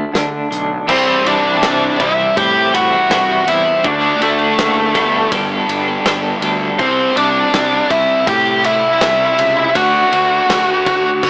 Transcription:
Already playing: D3 A3
0.14 D3 D4, snare, closed hi-hat
0.51 B1 D3, closed hi-hat
0.87 C2 C3 E3 G3 C4 E4 C5, kick, crash
1.25 C2 E3 G3 C4 D4 E4 D5, ride
1.42 G3 C4 E4
1.61 C2 C3 E3 G3 C4 E4, snare, ride
2.00 C2 E4 E5, kick, ride
2.17 G3 C4 E4
2.36 A2 E3 G3 C4 E4 G4 G5, kick, ride
2.54 G3 C4 E4
2.73 E3 G3 C4 E4 F#4 F#5, ride
2.91 G3 C4 E4
3.09 C2 C3 E3 G3 C4 E4, snare, ride
3.46 E2 E3 G3 C4 E4 E5, ride
3.65 G3 C4 E4
3.83 D2 D3 A3 D4 F#4 D5, kick, ride
4.19 D2 D3 A3 D4 F#4 A4, ride
4.40 A3 D4 F#4
4.57 F#1 D3 A3 D4 F#4, snare, ride
4.94 G1 G2 D3 G3 B3 D4 A4, kick, ride
5.13 B3 D4 A4
5.32 G1 G3 B3 D4 A4, kick, ride
5.51 B3 D4 A4
5.67 G1 G3 B3 D4 A4, ride
5.88 B3 D4 A4
6.05 G1 G3 B3 D4 A4, snare, ride
6.41 D2 G3 B3 D4 A4, ride
6.61 B3 D4 A4
6.78 C2 C3 G3 C4 C5, kick, ride
7.16 C2 D4 D5, ride
7.53 C2, snare, ride
7.90 C2 E4 E5, kick, ride
8.27 A2 G4 G5, kick, ride
8.64 E4 E5, ride
9.01 C2, snare, ride
9.38 C#2, ride
9.74 D2 D3 A3 D4 F#4 F#5, kick, ride
10.12 D2, ride
10.49 D2, snare, ride
10.86 kick, ride
11.23 kick, crash

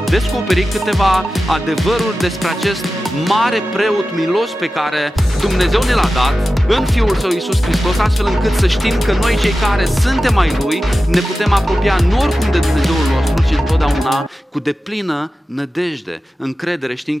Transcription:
Already playing: G#2 G#3 B3 D#4 D#5
0.08 kick, snare, closed hi-hat
0.29 closed hi-hat
0.50 kick, snare, closed hi-hat
0.72 open hi-hat
0.82 low woodblock
0.93 kick, snare, closed hi-hat
1.14 closed hi-hat
1.25 low woodblock
1.35 kick, snare, closed hi-hat
1.78 B2 F#3 A3 C#5, kick, snare, closed hi-hat
1.99 snare, closed hi-hat
2.20 kick, snare, closed hi-hat
2.42 snare, open hi-hat
2.52 low woodblock
2.63 kick, snare, closed hi-hat
2.84 snare, closed hi-hat
3.05 kick, snare, closed hi-hat, low woodblock
3.27 snare
3.38 low woodblock
4.87 high tom
4.97 mid tom
5.08 mid tom
5.18 G#1 B3 D#4 G#4, kick, closed hi-hat, crash
5.40 G#1, closed hi-hat
5.50 closed hi-hat
5.61 closed hi-hat
5.82 G#1, open hi-hat
6.04 snare, closed hi-hat
6.14 G#1
6.25 closed hi-hat
6.46 closed hi-hat
6.57 G#1, kick
6.78 low woodblock
6.89 kick, closed hi-hat
6.99 F#1
7.10 closed hi-hat
7.21 closed hi-hat
7.31 closed hi-hat
7.52 kick, open hi-hat
7.63 A1
7.74 snare, closed hi-hat
7.84 low woodblock
7.95 closed hi-hat
8.06 kick
8.16 closed hi-hat
8.27 G#1, low woodblock
8.38 low woodblock
8.59 G#1, kick, closed hi-hat
8.80 G#1, closed hi-hat
8.91 closed hi-hat
9.01 closed hi-hat
9.23 G#1, open hi-hat
9.44 snare, closed hi-hat
9.55 G#1
9.65 closed hi-hat
9.86 closed hi-hat
9.97 G#1, kick
10.18 low woodblock
10.29 kick, closed hi-hat
10.40 F#1
10.50 closed hi-hat
10.61 closed hi-hat
10.72 closed hi-hat
10.82 G#1
10.93 kick, open hi-hat
11.14 snare, closed hi-hat
11.25 low woodblock
11.35 closed hi-hat
11.46 A1, kick
11.57 closed hi-hat
11.67 G#1, low woodblock
11.78 low woodblock
11.99 C#2 C#3 C#4 G#5, kick, closed hi-hat
12.20 C#2, closed hi-hat
12.31 closed hi-hat
12.42 closed hi-hat
12.63 C#2, open hi-hat
12.84 snare, closed hi-hat
12.95 C#2
13.06 closed hi-hat
13.27 closed hi-hat
13.38 C#2, kick
13.59 low woodblock
13.69 kick, closed hi-hat
13.80 B1
13.91 closed hi-hat
14.01 closed hi-hat
14.12 closed hi-hat

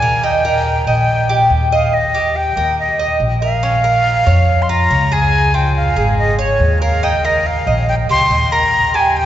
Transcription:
Already playing: D#2 G#5
0.02 A#4
0.23 D#4 G5
0.45 A#4
0.87 A#1 D#5 G5
1.29 G4
1.50 D#2
1.72 D#5 F5
1.94 D#5
2.15 G4
2.36 G5
2.57 D#2 A#4
2.79 D#5
2.99 D#5
3.20 A#1
3.42 A#4 F5
3.63 C#4
3.84 A#4
4.27 F2 C#5
4.62 C6
4.69 F4 A#5
4.90 C#2 C#5
5.12 G#4 G#5
5.54 F4 G5
5.76 F5
5.96 G#1 G#4
6.19 D#5
6.39 C#5
6.60 D#2
6.82 A#4 F5
7.03 D#4 G5
7.25 A#4 D#5
7.47 F5
7.67 A#1 D#5
7.89 G5
8.09 C#2 G4 C6
8.30 D#2 D#5
8.52 A#4 A#5
8.94 G4 G#5
9.17 G5

